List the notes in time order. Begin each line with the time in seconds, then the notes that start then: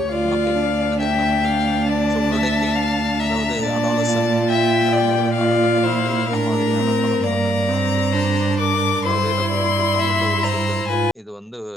Already playing: G4 C#5
0.10 D2 F4 D5 F5
0.55 D4
1.00 E5 G5
1.44 F5
1.88 D5 A5
2.32 E5
2.76 F5
3.19 E5 A#5
3.63 A#2 D4 D5 A5
4.07 F4
4.49 E5 G5
4.93 D5
5.34 F4 D5 F5
5.83 E4 C5
6.32 A2 D4 A#4 A#5
6.80 C4
7.23 G2 A#3 D5 A#5
7.69 C4
8.12 D4 C5
8.59 A#4 D6
9.05 G2 E4 C5 C6
9.51 D5
9.99 E5
10.43 C5 A#5
10.88 G#2 F4 B4 G#5